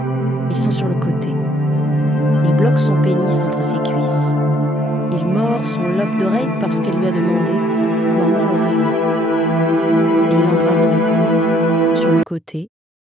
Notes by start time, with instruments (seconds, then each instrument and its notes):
Already playing: ambient pad A3 G4
0.04 cello F3
0.08 ambient pad D3
1.07 ambient pad C5
2.17 ambient pad F4
4.76 ambient pad E3, cello A3
5.19 ambient pad E4
5.56 ambient pad G4
6.51 ambient pad B4
7.09 cello E3
9.47 cello G3
11.21 cello A3
11.80 cello B3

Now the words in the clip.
Ils sont sur le côté. Il bloque son pénis entre ses cuisses. Il mord son lobe d'oreille parce qu'elle lui a demandé Mords-moi l'oreille. Il l'embrasse dans le cou, sur le côté.